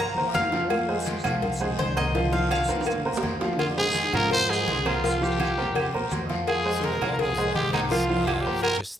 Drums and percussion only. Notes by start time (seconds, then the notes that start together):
0.17 high conga
0.34 cowbell, high conga, low timbale, low agogo, short guiro
0.52 cowbell, short guiro
0.70 cowbell, high conga, low agogo, long guiro, claves
0.89 high conga
1.06 cowbell, high conga, low agogo, short guiro
1.24 cowbell, high conga, low conga, low agogo, short guiro, claves
1.42 cowbell, high conga, low conga, long guiro
1.60 high conga, low agogo
1.78 cowbell, high conga, low agogo, short guiro
1.97 cowbell, high conga, low agogo, short guiro, claves
2.15 cowbell, high conga, long guiro
2.33 high conga
2.51 cowbell, high conga, low agogo, short guiro, claves
2.69 high conga, high timbale, short guiro
2.81 high timbale
2.86 cowbell, high conga, low agogo, long guiro, claves
2.93 low timbale
3.05 high conga
3.17 low timbale
3.23 cowbell, high conga, low agogo, short guiro
3.41 cowbell, low timbale, short guiro
3.53 low timbale
3.59 cowbell, high conga, low agogo, long guiro, claves
3.77 high conga
3.95 cowbell, high conga, low agogo, short guiro
4.13 cowbell, high conga, low conga, low agogo, short guiro, claves
4.31 cowbell, high conga, long guiro
4.49 high conga, low agogo
4.67 cowbell, high conga, low agogo, short guiro
4.86 cowbell, high conga, low agogo, short guiro, claves
5.04 cowbell, high conga, long guiro
5.22 high conga
5.40 cowbell, high conga, low agogo, short guiro, claves
5.58 high conga, short guiro
5.75 cowbell, high conga, low agogo, long guiro, claves
5.94 high conga
6.11 cowbell, high conga, low timbale, low agogo, short guiro
6.29 cowbell, high conga, short guiro
6.47 cowbell, high conga, low agogo, long guiro, claves
6.66 high conga
6.83 cowbell, high conga, low agogo, short guiro
7.01 cowbell, high conga, low conga, low agogo, short guiro, claves
7.19 cowbell, high conga, long guiro
7.38 high conga, low agogo
7.55 cowbell, high conga, low agogo, short guiro
7.73 cowbell, high conga, low agogo, short guiro, claves
7.91 cowbell, high conga, long guiro
8.10 high conga
8.27 cowbell, high conga, low agogo, short guiro, claves
8.45 high conga, short guiro
8.63 cowbell, high conga, low agogo, long guiro, claves